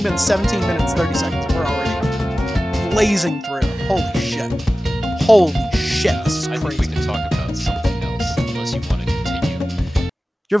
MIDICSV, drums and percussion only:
0, 0, Header, 1, 3, 480
1, 0, Start_track
1, 0, Key_signature, -5, "minor"
1, 0, Tempo, 352734
1, 2041, Time_signature, 12, 3, 24, 8
1, 13739, End_track
2, 0, Start_track
2, 0, Title_t, "Shekere"
2, 490, Note_on_c, 9, 82, 63
2, 626, Note_off_c, 9, 82, 0
2, 727, Note_on_c, 9, 82, 29
2, 836, Note_off_c, 9, 82, 0
2, 836, Note_on_c, 9, 82, 99
2, 968, Note_off_c, 9, 82, 0
2, 968, Note_on_c, 9, 82, 27
2, 1089, Note_off_c, 9, 82, 0
2, 1089, Note_on_c, 9, 82, 28
2, 1225, Note_off_c, 9, 82, 0
2, 1319, Note_on_c, 9, 82, 92
2, 1456, Note_off_c, 9, 82, 0
2, 1679, Note_on_c, 9, 82, 69
2, 1815, Note_off_c, 9, 82, 0
2, 2031, Note_on_c, 9, 82, 93
2, 2167, Note_off_c, 9, 82, 0
2, 2529, Note_on_c, 9, 82, 90
2, 2666, Note_off_c, 9, 82, 0
2, 2884, Note_on_c, 9, 82, 72
2, 3021, Note_off_c, 9, 82, 0
2, 3135, Note_on_c, 9, 82, 31
2, 3262, Note_off_c, 9, 82, 0
2, 3262, Note_on_c, 9, 82, 31
2, 3367, Note_off_c, 9, 82, 0
2, 3367, Note_on_c, 9, 82, 72
2, 3503, Note_off_c, 9, 82, 0
2, 3725, Note_on_c, 9, 82, 89
2, 3861, Note_off_c, 9, 82, 0
2, 3960, Note_on_c, 9, 82, 33
2, 4096, Note_off_c, 9, 82, 0
2, 4935, Note_on_c, 9, 82, 90
2, 5072, Note_off_c, 9, 82, 0
2, 5409, Note_on_c, 9, 82, 95
2, 5546, Note_off_c, 9, 82, 0
2, 5768, Note_on_c, 9, 82, 80
2, 5904, Note_off_c, 9, 82, 0
2, 6247, Note_on_c, 9, 82, 72
2, 6383, Note_off_c, 9, 82, 0
2, 6497, Note_on_c, 9, 82, 33
2, 6609, Note_off_c, 9, 82, 0
2, 6609, Note_on_c, 9, 82, 101
2, 6745, Note_off_c, 9, 82, 0
2, 6854, Note_on_c, 9, 82, 29
2, 6990, Note_off_c, 9, 82, 0
2, 7086, Note_on_c, 9, 82, 101
2, 7222, Note_off_c, 9, 82, 0
2, 7443, Note_on_c, 9, 82, 76
2, 7579, Note_off_c, 9, 82, 0
2, 7682, Note_on_c, 9, 82, 27
2, 7799, Note_off_c, 9, 82, 0
2, 7799, Note_on_c, 9, 82, 99
2, 7935, Note_off_c, 9, 82, 0
2, 8283, Note_on_c, 9, 82, 98
2, 8419, Note_off_c, 9, 82, 0
2, 8642, Note_on_c, 9, 82, 70
2, 8778, Note_off_c, 9, 82, 0
2, 9126, Note_on_c, 9, 82, 73
2, 9262, Note_off_c, 9, 82, 0
2, 9373, Note_on_c, 9, 82, 31
2, 9489, Note_off_c, 9, 82, 0
2, 9489, Note_on_c, 9, 82, 97
2, 9625, Note_off_c, 9, 82, 0
2, 9626, Note_on_c, 9, 82, 30
2, 9739, Note_off_c, 9, 82, 0
2, 9739, Note_on_c, 9, 82, 29
2, 9875, Note_off_c, 9, 82, 0
2, 9975, Note_on_c, 9, 82, 93
2, 10111, Note_off_c, 9, 82, 0
2, 10334, Note_on_c, 9, 82, 72
2, 10470, Note_off_c, 9, 82, 0
2, 10574, Note_on_c, 9, 82, 27
2, 10694, Note_off_c, 9, 82, 0
2, 10694, Note_on_c, 9, 82, 97
2, 10830, Note_off_c, 9, 82, 0
2, 11175, Note_on_c, 9, 82, 91
2, 11311, Note_off_c, 9, 82, 0
2, 11533, Note_on_c, 9, 82, 72
2, 11669, Note_off_c, 9, 82, 0
2, 12012, Note_on_c, 9, 82, 73
2, 12148, Note_off_c, 9, 82, 0
2, 12251, Note_on_c, 9, 82, 30
2, 12366, Note_off_c, 9, 82, 0
2, 12366, Note_on_c, 9, 82, 106
2, 12488, Note_off_c, 9, 82, 0
2, 12488, Note_on_c, 9, 82, 32
2, 12611, Note_off_c, 9, 82, 0
2, 12611, Note_on_c, 9, 82, 30
2, 12747, Note_off_c, 9, 82, 0
2, 12840, Note_on_c, 9, 82, 96
2, 12976, Note_off_c, 9, 82, 0
2, 13190, Note_on_c, 9, 82, 75
2, 13326, Note_off_c, 9, 82, 0
2, 13427, Note_on_c, 9, 82, 31
2, 13540, Note_off_c, 9, 82, 0
2, 13540, Note_on_c, 9, 82, 99
2, 13676, Note_off_c, 9, 82, 0
2, 13739, End_track
3, 0, Start_track
3, 0, Title_t, "Drums"
3, 115, Note_on_c, 9, 42, 51
3, 126, Note_on_c, 9, 62, 94
3, 126, Note_on_c, 9, 64, 98
3, 251, Note_off_c, 9, 42, 0
3, 262, Note_off_c, 9, 62, 0
3, 262, Note_off_c, 9, 64, 0
3, 359, Note_on_c, 9, 42, 47
3, 364, Note_on_c, 9, 63, 96
3, 486, Note_on_c, 9, 64, 78
3, 495, Note_off_c, 9, 42, 0
3, 500, Note_off_c, 9, 63, 0
3, 601, Note_on_c, 9, 36, 88
3, 602, Note_on_c, 9, 42, 67
3, 604, Note_on_c, 9, 62, 80
3, 622, Note_off_c, 9, 64, 0
3, 737, Note_off_c, 9, 36, 0
3, 738, Note_off_c, 9, 42, 0
3, 740, Note_off_c, 9, 62, 0
3, 839, Note_on_c, 9, 64, 95
3, 840, Note_on_c, 9, 42, 54
3, 975, Note_off_c, 9, 64, 0
3, 976, Note_off_c, 9, 42, 0
3, 1080, Note_on_c, 9, 36, 69
3, 1081, Note_on_c, 9, 42, 53
3, 1081, Note_on_c, 9, 62, 94
3, 1202, Note_on_c, 9, 64, 69
3, 1216, Note_off_c, 9, 36, 0
3, 1217, Note_off_c, 9, 42, 0
3, 1217, Note_off_c, 9, 62, 0
3, 1315, Note_on_c, 9, 38, 87
3, 1315, Note_on_c, 9, 42, 68
3, 1319, Note_on_c, 9, 63, 95
3, 1338, Note_off_c, 9, 64, 0
3, 1451, Note_off_c, 9, 38, 0
3, 1451, Note_off_c, 9, 42, 0
3, 1455, Note_off_c, 9, 63, 0
3, 1559, Note_on_c, 9, 62, 88
3, 1559, Note_on_c, 9, 64, 78
3, 1560, Note_on_c, 9, 42, 48
3, 1695, Note_off_c, 9, 62, 0
3, 1695, Note_off_c, 9, 64, 0
3, 1696, Note_off_c, 9, 42, 0
3, 1796, Note_on_c, 9, 42, 44
3, 1806, Note_on_c, 9, 63, 94
3, 1920, Note_on_c, 9, 64, 75
3, 1932, Note_off_c, 9, 42, 0
3, 1942, Note_off_c, 9, 63, 0
3, 2040, Note_on_c, 9, 36, 91
3, 2041, Note_on_c, 9, 42, 69
3, 2047, Note_off_c, 9, 64, 0
3, 2047, Note_on_c, 9, 62, 88
3, 2047, Note_on_c, 9, 64, 28
3, 2176, Note_off_c, 9, 36, 0
3, 2177, Note_off_c, 9, 42, 0
3, 2183, Note_off_c, 9, 62, 0
3, 2183, Note_off_c, 9, 64, 0
3, 2285, Note_on_c, 9, 42, 51
3, 2293, Note_on_c, 9, 63, 100
3, 2293, Note_on_c, 9, 64, 95
3, 2421, Note_off_c, 9, 42, 0
3, 2430, Note_off_c, 9, 63, 0
3, 2430, Note_off_c, 9, 64, 0
3, 2522, Note_on_c, 9, 42, 54
3, 2532, Note_on_c, 9, 62, 85
3, 2532, Note_on_c, 9, 64, 25
3, 2643, Note_off_c, 9, 64, 0
3, 2643, Note_on_c, 9, 64, 69
3, 2658, Note_off_c, 9, 42, 0
3, 2668, Note_off_c, 9, 62, 0
3, 2754, Note_on_c, 9, 63, 89
3, 2760, Note_on_c, 9, 38, 88
3, 2760, Note_on_c, 9, 42, 60
3, 2779, Note_off_c, 9, 64, 0
3, 2890, Note_off_c, 9, 63, 0
3, 2896, Note_off_c, 9, 38, 0
3, 2896, Note_off_c, 9, 42, 0
3, 2992, Note_on_c, 9, 62, 91
3, 2992, Note_on_c, 9, 64, 94
3, 2998, Note_on_c, 9, 42, 55
3, 3128, Note_off_c, 9, 62, 0
3, 3128, Note_off_c, 9, 64, 0
3, 3134, Note_off_c, 9, 42, 0
3, 3237, Note_on_c, 9, 63, 95
3, 3241, Note_on_c, 9, 36, 62
3, 3241, Note_on_c, 9, 42, 51
3, 3353, Note_on_c, 9, 64, 77
3, 3373, Note_off_c, 9, 63, 0
3, 3377, Note_off_c, 9, 36, 0
3, 3377, Note_off_c, 9, 42, 0
3, 3474, Note_on_c, 9, 62, 94
3, 3482, Note_on_c, 9, 42, 68
3, 3483, Note_on_c, 9, 36, 88
3, 3489, Note_off_c, 9, 64, 0
3, 3604, Note_on_c, 9, 64, 30
3, 3610, Note_off_c, 9, 62, 0
3, 3618, Note_off_c, 9, 42, 0
3, 3619, Note_off_c, 9, 36, 0
3, 3721, Note_off_c, 9, 64, 0
3, 3721, Note_on_c, 9, 63, 105
3, 3721, Note_on_c, 9, 64, 95
3, 3722, Note_on_c, 9, 42, 53
3, 3854, Note_off_c, 9, 64, 0
3, 3854, Note_on_c, 9, 64, 28
3, 3857, Note_off_c, 9, 63, 0
3, 3858, Note_off_c, 9, 42, 0
3, 3965, Note_on_c, 9, 42, 52
3, 3968, Note_off_c, 9, 64, 0
3, 3968, Note_on_c, 9, 62, 91
3, 3968, Note_on_c, 9, 64, 28
3, 4099, Note_off_c, 9, 64, 0
3, 4099, Note_on_c, 9, 64, 66
3, 4101, Note_off_c, 9, 42, 0
3, 4104, Note_off_c, 9, 62, 0
3, 4235, Note_off_c, 9, 64, 0
3, 4928, Note_on_c, 9, 49, 90
3, 4929, Note_on_c, 9, 36, 102
3, 4944, Note_on_c, 9, 62, 100
3, 5064, Note_off_c, 9, 49, 0
3, 5065, Note_off_c, 9, 36, 0
3, 5080, Note_off_c, 9, 62, 0
3, 5163, Note_on_c, 9, 51, 52
3, 5180, Note_on_c, 9, 63, 100
3, 5180, Note_on_c, 9, 64, 32
3, 5299, Note_off_c, 9, 51, 0
3, 5316, Note_off_c, 9, 63, 0
3, 5316, Note_off_c, 9, 64, 0
3, 5404, Note_on_c, 9, 51, 51
3, 5422, Note_on_c, 9, 64, 28
3, 5540, Note_off_c, 9, 51, 0
3, 5548, Note_off_c, 9, 64, 0
3, 5548, Note_on_c, 9, 64, 68
3, 5641, Note_on_c, 9, 38, 83
3, 5641, Note_on_c, 9, 51, 58
3, 5662, Note_on_c, 9, 62, 92
3, 5662, Note_on_c, 9, 63, 89
3, 5684, Note_off_c, 9, 64, 0
3, 5777, Note_off_c, 9, 38, 0
3, 5777, Note_off_c, 9, 51, 0
3, 5785, Note_on_c, 9, 64, 29
3, 5798, Note_off_c, 9, 62, 0
3, 5798, Note_off_c, 9, 63, 0
3, 5886, Note_on_c, 9, 51, 57
3, 5921, Note_off_c, 9, 64, 0
3, 6022, Note_off_c, 9, 51, 0
3, 6126, Note_on_c, 9, 51, 54
3, 6127, Note_on_c, 9, 63, 97
3, 6247, Note_on_c, 9, 64, 75
3, 6262, Note_off_c, 9, 51, 0
3, 6263, Note_off_c, 9, 63, 0
3, 6357, Note_on_c, 9, 62, 94
3, 6364, Note_on_c, 9, 51, 77
3, 6366, Note_on_c, 9, 36, 94
3, 6383, Note_off_c, 9, 64, 0
3, 6493, Note_off_c, 9, 62, 0
3, 6500, Note_off_c, 9, 51, 0
3, 6503, Note_off_c, 9, 36, 0
3, 6607, Note_on_c, 9, 63, 101
3, 6607, Note_on_c, 9, 64, 30
3, 6608, Note_on_c, 9, 51, 56
3, 6743, Note_off_c, 9, 63, 0
3, 6743, Note_off_c, 9, 64, 0
3, 6744, Note_off_c, 9, 51, 0
3, 6848, Note_on_c, 9, 51, 60
3, 6970, Note_on_c, 9, 64, 73
3, 6985, Note_off_c, 9, 51, 0
3, 7084, Note_on_c, 9, 62, 90
3, 7084, Note_on_c, 9, 63, 90
3, 7085, Note_on_c, 9, 38, 93
3, 7085, Note_on_c, 9, 51, 73
3, 7106, Note_off_c, 9, 64, 0
3, 7220, Note_off_c, 9, 62, 0
3, 7220, Note_off_c, 9, 63, 0
3, 7221, Note_off_c, 9, 38, 0
3, 7221, Note_off_c, 9, 51, 0
3, 7333, Note_on_c, 9, 51, 61
3, 7469, Note_off_c, 9, 51, 0
3, 7557, Note_on_c, 9, 63, 90
3, 7567, Note_on_c, 9, 36, 59
3, 7575, Note_on_c, 9, 51, 48
3, 7674, Note_on_c, 9, 64, 75
3, 7693, Note_off_c, 9, 63, 0
3, 7703, Note_off_c, 9, 36, 0
3, 7711, Note_off_c, 9, 51, 0
3, 7804, Note_on_c, 9, 36, 96
3, 7805, Note_on_c, 9, 51, 67
3, 7808, Note_on_c, 9, 62, 99
3, 7810, Note_off_c, 9, 64, 0
3, 7940, Note_off_c, 9, 36, 0
3, 7941, Note_off_c, 9, 51, 0
3, 7944, Note_off_c, 9, 62, 0
3, 8044, Note_on_c, 9, 63, 92
3, 8044, Note_on_c, 9, 64, 31
3, 8050, Note_on_c, 9, 51, 53
3, 8180, Note_off_c, 9, 63, 0
3, 8180, Note_off_c, 9, 64, 0
3, 8186, Note_off_c, 9, 51, 0
3, 8289, Note_on_c, 9, 51, 50
3, 8425, Note_off_c, 9, 51, 0
3, 8517, Note_on_c, 9, 62, 83
3, 8517, Note_on_c, 9, 63, 90
3, 8518, Note_on_c, 9, 38, 85
3, 8518, Note_on_c, 9, 51, 64
3, 8648, Note_on_c, 9, 64, 30
3, 8653, Note_off_c, 9, 62, 0
3, 8653, Note_off_c, 9, 63, 0
3, 8654, Note_off_c, 9, 38, 0
3, 8654, Note_off_c, 9, 51, 0
3, 8757, Note_on_c, 9, 51, 51
3, 8784, Note_off_c, 9, 64, 0
3, 8893, Note_off_c, 9, 51, 0
3, 8996, Note_on_c, 9, 38, 28
3, 8996, Note_on_c, 9, 51, 51
3, 9002, Note_on_c, 9, 63, 95
3, 9132, Note_off_c, 9, 38, 0
3, 9132, Note_off_c, 9, 51, 0
3, 9138, Note_off_c, 9, 63, 0
3, 9234, Note_on_c, 9, 51, 71
3, 9237, Note_on_c, 9, 36, 93
3, 9242, Note_on_c, 9, 62, 88
3, 9370, Note_off_c, 9, 51, 0
3, 9373, Note_off_c, 9, 36, 0
3, 9378, Note_off_c, 9, 62, 0
3, 9473, Note_on_c, 9, 51, 54
3, 9486, Note_on_c, 9, 63, 96
3, 9486, Note_on_c, 9, 64, 33
3, 9603, Note_off_c, 9, 64, 0
3, 9603, Note_on_c, 9, 64, 29
3, 9609, Note_off_c, 9, 51, 0
3, 9622, Note_off_c, 9, 63, 0
3, 9713, Note_on_c, 9, 51, 54
3, 9739, Note_off_c, 9, 64, 0
3, 9838, Note_on_c, 9, 64, 77
3, 9849, Note_off_c, 9, 51, 0
3, 9952, Note_on_c, 9, 38, 94
3, 9952, Note_on_c, 9, 51, 72
3, 9958, Note_on_c, 9, 62, 95
3, 9958, Note_on_c, 9, 63, 98
3, 9974, Note_off_c, 9, 64, 0
3, 10088, Note_off_c, 9, 38, 0
3, 10088, Note_off_c, 9, 51, 0
3, 10094, Note_off_c, 9, 62, 0
3, 10094, Note_off_c, 9, 63, 0
3, 10193, Note_on_c, 9, 51, 54
3, 10329, Note_off_c, 9, 51, 0
3, 10438, Note_on_c, 9, 51, 52
3, 10439, Note_on_c, 9, 36, 69
3, 10446, Note_on_c, 9, 63, 104
3, 10560, Note_on_c, 9, 64, 92
3, 10574, Note_off_c, 9, 51, 0
3, 10575, Note_off_c, 9, 36, 0
3, 10583, Note_off_c, 9, 63, 0
3, 10678, Note_on_c, 9, 36, 95
3, 10678, Note_on_c, 9, 51, 67
3, 10686, Note_on_c, 9, 62, 96
3, 10696, Note_off_c, 9, 64, 0
3, 10814, Note_off_c, 9, 36, 0
3, 10814, Note_off_c, 9, 51, 0
3, 10822, Note_off_c, 9, 62, 0
3, 10914, Note_on_c, 9, 51, 53
3, 10927, Note_on_c, 9, 63, 93
3, 10927, Note_on_c, 9, 64, 32
3, 11050, Note_off_c, 9, 51, 0
3, 11063, Note_off_c, 9, 63, 0
3, 11063, Note_off_c, 9, 64, 0
3, 11158, Note_on_c, 9, 51, 56
3, 11183, Note_on_c, 9, 64, 31
3, 11294, Note_off_c, 9, 51, 0
3, 11294, Note_off_c, 9, 64, 0
3, 11294, Note_on_c, 9, 64, 79
3, 11398, Note_on_c, 9, 38, 89
3, 11398, Note_on_c, 9, 51, 66
3, 11406, Note_on_c, 9, 62, 98
3, 11406, Note_on_c, 9, 63, 101
3, 11431, Note_off_c, 9, 64, 0
3, 11528, Note_on_c, 9, 64, 29
3, 11534, Note_off_c, 9, 38, 0
3, 11534, Note_off_c, 9, 51, 0
3, 11542, Note_off_c, 9, 62, 0
3, 11542, Note_off_c, 9, 63, 0
3, 11642, Note_on_c, 9, 51, 53
3, 11664, Note_off_c, 9, 64, 0
3, 11779, Note_off_c, 9, 51, 0
3, 11872, Note_on_c, 9, 63, 101
3, 11879, Note_on_c, 9, 38, 26
3, 11879, Note_on_c, 9, 51, 46
3, 11999, Note_on_c, 9, 64, 79
3, 12008, Note_off_c, 9, 63, 0
3, 12015, Note_off_c, 9, 38, 0
3, 12015, Note_off_c, 9, 51, 0
3, 12115, Note_on_c, 9, 62, 89
3, 12117, Note_on_c, 9, 36, 101
3, 12117, Note_on_c, 9, 51, 68
3, 12135, Note_off_c, 9, 64, 0
3, 12252, Note_off_c, 9, 62, 0
3, 12253, Note_off_c, 9, 36, 0
3, 12253, Note_off_c, 9, 51, 0
3, 12343, Note_on_c, 9, 63, 96
3, 12343, Note_on_c, 9, 64, 34
3, 12355, Note_on_c, 9, 51, 51
3, 12473, Note_off_c, 9, 64, 0
3, 12473, Note_on_c, 9, 64, 30
3, 12479, Note_off_c, 9, 63, 0
3, 12491, Note_off_c, 9, 51, 0
3, 12598, Note_on_c, 9, 51, 54
3, 12609, Note_off_c, 9, 64, 0
3, 12705, Note_on_c, 9, 64, 74
3, 12734, Note_off_c, 9, 51, 0
3, 12821, Note_on_c, 9, 62, 107
3, 12821, Note_on_c, 9, 63, 99
3, 12841, Note_off_c, 9, 64, 0
3, 12841, Note_on_c, 9, 38, 91
3, 12841, Note_on_c, 9, 51, 63
3, 12957, Note_off_c, 9, 62, 0
3, 12957, Note_off_c, 9, 63, 0
3, 12977, Note_off_c, 9, 38, 0
3, 12977, Note_off_c, 9, 51, 0
3, 13081, Note_on_c, 9, 51, 55
3, 13218, Note_off_c, 9, 51, 0
3, 13309, Note_on_c, 9, 63, 96
3, 13316, Note_on_c, 9, 36, 63
3, 13319, Note_on_c, 9, 51, 44
3, 13431, Note_on_c, 9, 64, 70
3, 13445, Note_off_c, 9, 63, 0
3, 13452, Note_off_c, 9, 36, 0
3, 13455, Note_off_c, 9, 51, 0
3, 13554, Note_on_c, 9, 36, 87
3, 13554, Note_on_c, 9, 51, 61
3, 13555, Note_on_c, 9, 62, 98
3, 13567, Note_off_c, 9, 64, 0
3, 13690, Note_off_c, 9, 36, 0
3, 13690, Note_off_c, 9, 51, 0
3, 13691, Note_off_c, 9, 62, 0
3, 13739, End_track
0, 0, End_of_file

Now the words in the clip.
been 17 minutes 30 seconds. We're already blazing through. Holy shit. Holy shit. Yeah, This is I crazy. I think we could talk about something else, unless you want to continue. You're